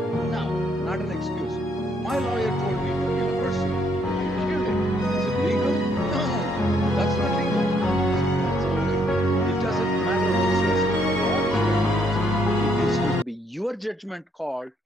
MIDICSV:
0, 0, Header, 1, 8, 480
1, 0, Start_track
1, 0, Key_signature, 6, "major"
1, 0, Tempo, 651466
1, 86, Time_signature, 3, 2, 24, 8
1, 3924, Tempo, 621762
1, 7296, Key_signature, -6, "minor"
1, 10019, End_track
2, 0, Start_track
2, 0, Title_t, "Violin section"
2, 0, Program_c, 0, 48
2, 0, Note_on_c, 0, 77, 55
2, 77, Note_on_c, 0, 75, 44
2, 93, Note_off_c, 0, 77, 0
2, 798, Note_off_c, 0, 75, 0
2, 811, Note_on_c, 0, 82, 40
2, 1035, Note_off_c, 0, 82, 0
2, 1063, Note_on_c, 0, 80, 42
2, 1542, Note_off_c, 0, 80, 0
2, 1543, Note_on_c, 0, 78, 60
2, 2014, Note_off_c, 0, 78, 0
2, 2021, Note_on_c, 0, 77, 64
2, 2977, Note_off_c, 0, 77, 0
2, 2977, Note_on_c, 0, 75, 50
2, 3442, Note_off_c, 0, 75, 0
2, 3682, Note_on_c, 0, 87, 58
2, 3903, Note_off_c, 0, 87, 0
2, 3926, Note_on_c, 0, 83, 62
2, 4405, Note_on_c, 0, 82, 65
2, 4407, Note_off_c, 0, 83, 0
2, 4883, Note_off_c, 0, 82, 0
2, 4885, Note_on_c, 0, 80, 81
2, 5843, Note_on_c, 0, 78, 68
2, 5855, Note_off_c, 0, 80, 0
2, 6330, Note_off_c, 0, 78, 0
2, 7296, Note_on_c, 0, 82, 95
2, 8217, Note_off_c, 0, 82, 0
2, 8257, Note_on_c, 0, 85, 84
2, 8704, Note_on_c, 0, 83, 72
2, 8721, Note_off_c, 0, 85, 0
2, 9417, Note_off_c, 0, 83, 0
2, 9426, Note_on_c, 0, 83, 72
2, 9669, Note_off_c, 0, 83, 0
2, 9674, Note_on_c, 0, 82, 78
2, 10019, Note_off_c, 0, 82, 0
2, 10019, End_track
3, 0, Start_track
3, 0, Title_t, "Violin section"
3, 0, Program_c, 1, 48
3, 1535, Note_on_c, 1, 70, 33
3, 1535, Note_on_c, 1, 73, 35
3, 1762, Note_off_c, 1, 70, 0
3, 1762, Note_off_c, 1, 73, 0
3, 1778, Note_on_c, 1, 66, 31
3, 1783, Note_on_c, 1, 70, 31
3, 2020, Note_off_c, 1, 66, 0
3, 2020, Note_off_c, 1, 70, 0
3, 2024, Note_on_c, 1, 73, 34
3, 2029, Note_on_c, 1, 70, 35
3, 2254, Note_off_c, 1, 70, 0
3, 2262, Note_off_c, 1, 73, 0
3, 2263, Note_on_c, 1, 66, 31
3, 2263, Note_on_c, 1, 70, 30
3, 2496, Note_off_c, 1, 70, 0
3, 2501, Note_off_c, 1, 66, 0
3, 2502, Note_on_c, 1, 73, 35
3, 2504, Note_on_c, 1, 70, 39
3, 2724, Note_off_c, 1, 73, 0
3, 2725, Note_off_c, 1, 70, 0
3, 2745, Note_on_c, 1, 70, 38
3, 2747, Note_on_c, 1, 66, 35
3, 2966, Note_off_c, 1, 66, 0
3, 2975, Note_on_c, 1, 66, 39
3, 2978, Note_on_c, 1, 71, 35
3, 2980, Note_off_c, 1, 70, 0
3, 3196, Note_off_c, 1, 66, 0
3, 3198, Note_off_c, 1, 71, 0
3, 3210, Note_on_c, 1, 68, 34
3, 3210, Note_on_c, 1, 75, 34
3, 3450, Note_off_c, 1, 68, 0
3, 3450, Note_off_c, 1, 75, 0
3, 3450, Note_on_c, 1, 66, 39
3, 3453, Note_on_c, 1, 71, 38
3, 3680, Note_on_c, 1, 75, 37
3, 3688, Note_off_c, 1, 66, 0
3, 3689, Note_off_c, 1, 71, 0
3, 3689, Note_on_c, 1, 68, 34
3, 3918, Note_off_c, 1, 75, 0
3, 3918, Note_on_c, 1, 71, 38
3, 3920, Note_on_c, 1, 66, 38
3, 3923, Note_off_c, 1, 68, 0
3, 4145, Note_off_c, 1, 71, 0
3, 4146, Note_off_c, 1, 66, 0
3, 4152, Note_on_c, 1, 68, 37
3, 4155, Note_on_c, 1, 75, 38
3, 4393, Note_on_c, 1, 73, 44
3, 4396, Note_on_c, 1, 65, 41
3, 4399, Note_off_c, 1, 68, 0
3, 4401, Note_off_c, 1, 75, 0
3, 4621, Note_off_c, 1, 73, 0
3, 4623, Note_off_c, 1, 65, 0
3, 4639, Note_on_c, 1, 71, 38
3, 4640, Note_on_c, 1, 68, 41
3, 4880, Note_off_c, 1, 71, 0
3, 4881, Note_off_c, 1, 68, 0
3, 4881, Note_on_c, 1, 73, 44
3, 4883, Note_on_c, 1, 65, 45
3, 5119, Note_on_c, 1, 68, 41
3, 5119, Note_on_c, 1, 71, 41
3, 5122, Note_off_c, 1, 73, 0
3, 5123, Note_off_c, 1, 65, 0
3, 5363, Note_off_c, 1, 68, 0
3, 5364, Note_off_c, 1, 71, 0
3, 5368, Note_on_c, 1, 73, 46
3, 5369, Note_on_c, 1, 65, 43
3, 5594, Note_off_c, 1, 65, 0
3, 5594, Note_off_c, 1, 73, 0
3, 5606, Note_on_c, 1, 71, 41
3, 5610, Note_on_c, 1, 68, 46
3, 5852, Note_off_c, 1, 71, 0
3, 5854, Note_off_c, 1, 68, 0
3, 5857, Note_on_c, 1, 73, 46
3, 5860, Note_off_c, 1, 73, 0
3, 5860, Note_on_c, 1, 73, 43
3, 6082, Note_off_c, 1, 73, 0
3, 6094, Note_on_c, 1, 70, 42
3, 6098, Note_on_c, 1, 78, 45
3, 6328, Note_on_c, 1, 73, 47
3, 6330, Note_off_c, 1, 73, 0
3, 6330, Note_on_c, 1, 73, 47
3, 6334, Note_off_c, 1, 70, 0
3, 6336, Note_off_c, 1, 78, 0
3, 6564, Note_on_c, 1, 70, 42
3, 6564, Note_on_c, 1, 78, 43
3, 6572, Note_off_c, 1, 73, 0
3, 6811, Note_off_c, 1, 70, 0
3, 6811, Note_off_c, 1, 78, 0
3, 6814, Note_on_c, 1, 73, 50
3, 6815, Note_off_c, 1, 73, 0
3, 6815, Note_on_c, 1, 73, 49
3, 7039, Note_off_c, 1, 73, 0
3, 7054, Note_on_c, 1, 70, 49
3, 7055, Note_on_c, 1, 78, 50
3, 7289, Note_off_c, 1, 70, 0
3, 7294, Note_on_c, 1, 75, 54
3, 7295, Note_off_c, 1, 78, 0
3, 7298, Note_on_c, 1, 70, 53
3, 7742, Note_off_c, 1, 75, 0
3, 7759, Note_on_c, 1, 73, 53
3, 8223, Note_on_c, 1, 75, 56
3, 8240, Note_off_c, 1, 73, 0
3, 8704, Note_off_c, 1, 75, 0
3, 8705, Note_on_c, 1, 77, 51
3, 9165, Note_off_c, 1, 70, 0
3, 9175, Note_off_c, 1, 77, 0
3, 9175, Note_on_c, 1, 68, 51
3, 9185, Note_on_c, 1, 77, 52
3, 9658, Note_off_c, 1, 68, 0
3, 9667, Note_on_c, 1, 68, 50
3, 10019, Note_off_c, 1, 68, 0
3, 10019, Note_off_c, 1, 77, 0
3, 10019, End_track
4, 0, Start_track
4, 0, Title_t, "Viola section"
4, 0, Program_c, 2, 48
4, 0, Note_on_c, 2, 58, 41
4, 0, Note_on_c, 2, 68, 39
4, 84, Note_on_c, 2, 54, 33
4, 86, Note_off_c, 2, 58, 0
4, 86, Note_on_c, 2, 70, 33
4, 88, Note_off_c, 2, 68, 0
4, 518, Note_off_c, 2, 54, 0
4, 528, Note_off_c, 2, 70, 0
4, 575, Note_on_c, 2, 56, 41
4, 800, Note_off_c, 2, 56, 0
4, 822, Note_on_c, 2, 54, 30
4, 1043, Note_on_c, 2, 58, 32
4, 1058, Note_off_c, 2, 54, 0
4, 1289, Note_off_c, 2, 58, 0
4, 1292, Note_on_c, 2, 56, 29
4, 1536, Note_off_c, 2, 56, 0
4, 1541, Note_on_c, 2, 61, 41
4, 1544, Note_on_c, 2, 54, 41
4, 1765, Note_off_c, 2, 61, 0
4, 1767, Note_off_c, 2, 54, 0
4, 1774, Note_on_c, 2, 58, 32
4, 1778, Note_off_c, 2, 58, 0
4, 1778, Note_on_c, 2, 58, 35
4, 2020, Note_off_c, 2, 58, 0
4, 2022, Note_on_c, 2, 54, 36
4, 2023, Note_on_c, 2, 61, 40
4, 2261, Note_off_c, 2, 54, 0
4, 2262, Note_off_c, 2, 61, 0
4, 2262, Note_on_c, 2, 58, 33
4, 2264, Note_off_c, 2, 58, 0
4, 2264, Note_on_c, 2, 58, 30
4, 2498, Note_on_c, 2, 54, 35
4, 2502, Note_off_c, 2, 58, 0
4, 2502, Note_on_c, 2, 61, 39
4, 2722, Note_off_c, 2, 54, 0
4, 2723, Note_off_c, 2, 61, 0
4, 2742, Note_on_c, 2, 58, 36
4, 2973, Note_on_c, 2, 56, 43
4, 2976, Note_on_c, 2, 63, 42
4, 2979, Note_off_c, 2, 58, 0
4, 3196, Note_off_c, 2, 56, 0
4, 3197, Note_off_c, 2, 63, 0
4, 3207, Note_on_c, 2, 59, 36
4, 3207, Note_on_c, 2, 66, 36
4, 3448, Note_off_c, 2, 59, 0
4, 3448, Note_off_c, 2, 66, 0
4, 3448, Note_on_c, 2, 63, 39
4, 3452, Note_on_c, 2, 56, 43
4, 3686, Note_on_c, 2, 59, 36
4, 3686, Note_on_c, 2, 66, 33
4, 3687, Note_off_c, 2, 63, 0
4, 3689, Note_off_c, 2, 56, 0
4, 3913, Note_on_c, 2, 63, 43
4, 3916, Note_on_c, 2, 56, 38
4, 3921, Note_off_c, 2, 59, 0
4, 3921, Note_off_c, 2, 66, 0
4, 4143, Note_off_c, 2, 63, 0
4, 4144, Note_off_c, 2, 56, 0
4, 4159, Note_on_c, 2, 59, 42
4, 4160, Note_on_c, 2, 66, 43
4, 4397, Note_on_c, 2, 61, 49
4, 4401, Note_on_c, 2, 56, 44
4, 4403, Note_off_c, 2, 59, 0
4, 4403, Note_off_c, 2, 66, 0
4, 4623, Note_off_c, 2, 61, 0
4, 4625, Note_off_c, 2, 56, 0
4, 4633, Note_on_c, 2, 59, 42
4, 4637, Note_on_c, 2, 65, 44
4, 4876, Note_on_c, 2, 61, 44
4, 4878, Note_off_c, 2, 59, 0
4, 4879, Note_off_c, 2, 65, 0
4, 4879, Note_on_c, 2, 56, 45
4, 5111, Note_on_c, 2, 65, 39
4, 5112, Note_on_c, 2, 59, 39
4, 5120, Note_off_c, 2, 61, 0
4, 5121, Note_off_c, 2, 56, 0
4, 5353, Note_on_c, 2, 61, 46
4, 5354, Note_on_c, 2, 56, 46
4, 5359, Note_off_c, 2, 65, 0
4, 5360, Note_off_c, 2, 59, 0
4, 5586, Note_off_c, 2, 56, 0
4, 5586, Note_off_c, 2, 61, 0
4, 5605, Note_on_c, 2, 59, 43
4, 5607, Note_on_c, 2, 65, 41
4, 5845, Note_on_c, 2, 61, 56
4, 5848, Note_on_c, 2, 66, 51
4, 5851, Note_off_c, 2, 59, 0
4, 5852, Note_off_c, 2, 65, 0
4, 6074, Note_off_c, 2, 61, 0
4, 6076, Note_off_c, 2, 66, 0
4, 6098, Note_on_c, 2, 58, 47
4, 6100, Note_on_c, 2, 61, 47
4, 6320, Note_off_c, 2, 61, 0
4, 6328, Note_on_c, 2, 66, 53
4, 6329, Note_on_c, 2, 61, 50
4, 6336, Note_off_c, 2, 58, 0
4, 6562, Note_off_c, 2, 61, 0
4, 6571, Note_on_c, 2, 61, 43
4, 6572, Note_off_c, 2, 66, 0
4, 6573, Note_on_c, 2, 58, 47
4, 6796, Note_off_c, 2, 61, 0
4, 6805, Note_on_c, 2, 61, 50
4, 6808, Note_on_c, 2, 66, 51
4, 6816, Note_off_c, 2, 58, 0
4, 7034, Note_off_c, 2, 61, 0
4, 7035, Note_off_c, 2, 66, 0
4, 7044, Note_on_c, 2, 58, 49
4, 7047, Note_on_c, 2, 61, 50
4, 7275, Note_off_c, 2, 58, 0
4, 7284, Note_on_c, 2, 58, 58
4, 7287, Note_on_c, 2, 66, 58
4, 7291, Note_off_c, 2, 61, 0
4, 7512, Note_off_c, 2, 58, 0
4, 7526, Note_on_c, 2, 61, 67
4, 7738, Note_off_c, 2, 66, 0
4, 7760, Note_on_c, 2, 65, 67
4, 8005, Note_off_c, 2, 65, 0
4, 8009, Note_on_c, 2, 63, 59
4, 8246, Note_off_c, 2, 63, 0
4, 8252, Note_on_c, 2, 68, 63
4, 8483, Note_on_c, 2, 66, 56
4, 8484, Note_off_c, 2, 68, 0
4, 8706, Note_on_c, 2, 65, 64
4, 8717, Note_off_c, 2, 66, 0
4, 8944, Note_off_c, 2, 65, 0
4, 8952, Note_on_c, 2, 63, 59
4, 9190, Note_off_c, 2, 61, 0
4, 9193, Note_on_c, 2, 59, 59
4, 9194, Note_off_c, 2, 63, 0
4, 9197, Note_on_c, 2, 65, 59
4, 9434, Note_off_c, 2, 65, 0
4, 9439, Note_on_c, 2, 66, 55
4, 9678, Note_on_c, 2, 68, 56
4, 9680, Note_off_c, 2, 66, 0
4, 9914, Note_off_c, 2, 68, 0
4, 9917, Note_on_c, 2, 65, 58
4, 10019, Note_off_c, 2, 59, 0
4, 10019, Note_off_c, 2, 65, 0
4, 10019, End_track
5, 0, Start_track
5, 0, Title_t, "Grand piano"
5, 0, Program_c, 3, 0
5, 0, Control_c, 3, 64, 127
5, 0, Note_on_c, 3, 46, 47
5, 0, Note_on_c, 3, 62, 29
5, 0, Note_on_c, 3, 70, 30
5, 79, Note_off_c, 3, 46, 0
5, 95, Note_on_c, 3, 39, 35
5, 102, Control_c, 3, 64, 0
5, 103, Note_off_c, 3, 70, 0
5, 108, Note_off_c, 3, 62, 0
5, 248, Control_c, 3, 64, 127
5, 334, Note_on_c, 3, 54, 31
5, 587, Note_on_c, 3, 46, 29
5, 722, Note_off_c, 3, 54, 0
5, 826, Note_on_c, 3, 63, 26
5, 966, Note_off_c, 3, 46, 0
5, 1058, Note_on_c, 3, 54, 24
5, 1203, Note_off_c, 3, 63, 0
5, 1304, Note_on_c, 3, 46, 26
5, 1443, Note_off_c, 3, 54, 0
5, 1513, Note_off_c, 3, 39, 0
5, 1542, Note_on_c, 3, 42, 45
5, 1543, Note_off_c, 3, 46, 0
5, 1555, Control_c, 3, 64, 0
5, 1682, Control_c, 3, 64, 127
5, 1775, Note_on_c, 3, 49, 36
5, 2024, Note_on_c, 3, 54, 41
5, 2162, Note_off_c, 3, 49, 0
5, 2253, Note_on_c, 3, 70, 36
5, 2406, Note_off_c, 3, 54, 0
5, 2494, Note_on_c, 3, 61, 36
5, 2640, Note_off_c, 3, 70, 0
5, 2740, Note_on_c, 3, 54, 34
5, 2879, Note_off_c, 3, 61, 0
5, 2949, Note_off_c, 3, 42, 0
5, 2972, Note_on_c, 3, 42, 50
5, 2977, Note_off_c, 3, 54, 0
5, 2993, Control_c, 3, 64, 0
5, 3126, Control_c, 3, 64, 127
5, 3213, Note_on_c, 3, 54, 44
5, 3444, Note_on_c, 3, 56, 42
5, 3594, Note_off_c, 3, 54, 0
5, 3691, Note_on_c, 3, 71, 38
5, 3826, Note_off_c, 3, 56, 0
5, 3929, Note_on_c, 3, 59, 40
5, 4069, Note_off_c, 3, 71, 0
5, 4173, Note_on_c, 3, 56, 36
5, 4312, Note_off_c, 3, 59, 0
5, 4372, Note_off_c, 3, 42, 0
5, 4409, Note_off_c, 3, 56, 0
5, 4419, Control_c, 3, 64, 0
5, 4420, Note_on_c, 3, 41, 51
5, 4549, Control_c, 3, 64, 127
5, 4658, Note_on_c, 3, 53, 44
5, 4898, Note_on_c, 3, 56, 49
5, 5034, Note_off_c, 3, 53, 0
5, 5139, Note_on_c, 3, 71, 43
5, 5276, Note_off_c, 3, 56, 0
5, 5363, Note_on_c, 3, 61, 45
5, 5520, Note_off_c, 3, 71, 0
5, 5606, Note_on_c, 3, 56, 44
5, 5755, Note_off_c, 3, 61, 0
5, 5830, Note_off_c, 3, 41, 0
5, 5845, Note_on_c, 3, 42, 60
5, 5852, Note_off_c, 3, 56, 0
5, 5870, Control_c, 3, 64, 0
5, 6011, Control_c, 3, 64, 127
5, 6091, Note_on_c, 3, 49, 50
5, 6341, Note_on_c, 3, 58, 52
5, 6476, Note_off_c, 3, 49, 0
5, 6581, Note_on_c, 3, 70, 54
5, 6723, Note_off_c, 3, 58, 0
5, 6823, Note_on_c, 3, 61, 55
5, 6964, Note_off_c, 3, 70, 0
5, 7067, Note_on_c, 3, 58, 43
5, 7203, Note_off_c, 3, 61, 0
5, 7260, Note_off_c, 3, 42, 0
5, 7301, Note_off_c, 3, 58, 0
5, 7311, Control_c, 3, 64, 0
5, 7312, Note_on_c, 3, 42, 61
5, 7437, Control_c, 3, 64, 127
5, 7546, Note_on_c, 3, 54, 57
5, 7781, Note_on_c, 3, 58, 58
5, 7922, Note_off_c, 3, 54, 0
5, 8022, Note_on_c, 3, 70, 54
5, 8157, Note_off_c, 3, 58, 0
5, 8248, Note_on_c, 3, 63, 50
5, 8393, Note_off_c, 3, 70, 0
5, 8481, Note_on_c, 3, 58, 49
5, 8622, Note_off_c, 3, 63, 0
5, 8693, Note_off_c, 3, 42, 0
5, 8716, Note_off_c, 3, 58, 0
5, 8720, Note_on_c, 3, 44, 67
5, 8730, Control_c, 3, 64, 0
5, 8868, Control_c, 3, 64, 127
5, 8955, Note_on_c, 3, 56, 54
5, 9196, Note_on_c, 3, 53, 59
5, 9341, Note_off_c, 3, 56, 0
5, 9435, Note_on_c, 3, 68, 55
5, 9584, Note_off_c, 3, 53, 0
5, 9692, Note_on_c, 3, 65, 54
5, 9822, Note_off_c, 3, 68, 0
5, 9921, Note_on_c, 3, 53, 44
5, 10019, Note_off_c, 3, 44, 0
5, 10019, Note_off_c, 3, 53, 0
5, 10019, Note_off_c, 3, 65, 0
5, 10019, End_track
6, 0, Start_track
6, 0, Title_t, "Cello section"
6, 0, Program_c, 4, 48
6, 1538, Note_on_c, 4, 42, 41
6, 1964, Note_off_c, 4, 42, 0
6, 2022, Note_on_c, 4, 42, 49
6, 2444, Note_off_c, 4, 42, 0
6, 2499, Note_on_c, 4, 42, 48
6, 2921, Note_off_c, 4, 42, 0
6, 2979, Note_on_c, 4, 42, 47
6, 3397, Note_off_c, 4, 42, 0
6, 3443, Note_on_c, 4, 42, 49
6, 3864, Note_off_c, 4, 42, 0
6, 3921, Note_on_c, 4, 42, 51
6, 4348, Note_off_c, 4, 42, 0
6, 4402, Note_on_c, 4, 41, 46
6, 4825, Note_off_c, 4, 41, 0
6, 4878, Note_on_c, 4, 41, 55
6, 5306, Note_off_c, 4, 41, 0
6, 5359, Note_on_c, 4, 41, 50
6, 5792, Note_off_c, 4, 41, 0
6, 5850, Note_on_c, 4, 42, 47
6, 6276, Note_off_c, 4, 42, 0
6, 6333, Note_on_c, 4, 42, 60
6, 6759, Note_off_c, 4, 42, 0
6, 6820, Note_on_c, 4, 42, 66
6, 7241, Note_off_c, 4, 42, 0
6, 7300, Note_on_c, 4, 42, 50
6, 8687, Note_off_c, 4, 42, 0
6, 8721, Note_on_c, 4, 44, 50
6, 9663, Note_off_c, 4, 44, 0
6, 9681, Note_on_c, 4, 41, 51
6, 10019, Note_off_c, 4, 41, 0
6, 10019, End_track
7, 0, Start_track
7, 0, Title_t, "Double bass section"
7, 0, Program_c, 5, 48
7, 1531, Note_on_c, 5, 30, 47
7, 1961, Note_off_c, 5, 30, 0
7, 2017, Note_on_c, 5, 30, 51
7, 2441, Note_off_c, 5, 30, 0
7, 2498, Note_on_c, 5, 30, 44
7, 2920, Note_off_c, 5, 30, 0
7, 2965, Note_on_c, 5, 30, 46
7, 3390, Note_off_c, 5, 30, 0
7, 3443, Note_on_c, 5, 30, 54
7, 3863, Note_off_c, 5, 30, 0
7, 3916, Note_on_c, 5, 30, 47
7, 4345, Note_off_c, 5, 30, 0
7, 4399, Note_on_c, 5, 29, 53
7, 4824, Note_off_c, 5, 29, 0
7, 4880, Note_on_c, 5, 29, 53
7, 5307, Note_off_c, 5, 29, 0
7, 5359, Note_on_c, 5, 29, 54
7, 5793, Note_off_c, 5, 29, 0
7, 5851, Note_on_c, 5, 30, 57
7, 6277, Note_off_c, 5, 30, 0
7, 6338, Note_on_c, 5, 30, 65
7, 6762, Note_off_c, 5, 30, 0
7, 6813, Note_on_c, 5, 30, 54
7, 7238, Note_off_c, 5, 30, 0
7, 7289, Note_on_c, 5, 30, 63
7, 8682, Note_off_c, 5, 30, 0
7, 8714, Note_on_c, 5, 32, 59
7, 9659, Note_off_c, 5, 32, 0
7, 9676, Note_on_c, 5, 29, 49
7, 10019, Note_off_c, 5, 29, 0
7, 10019, End_track
8, 0, Start_track
8, 0, Title_t, "Drums"
8, 1544, Note_on_c, 9, 81, 27
8, 1618, Note_off_c, 9, 81, 0
8, 10019, End_track
0, 0, End_of_file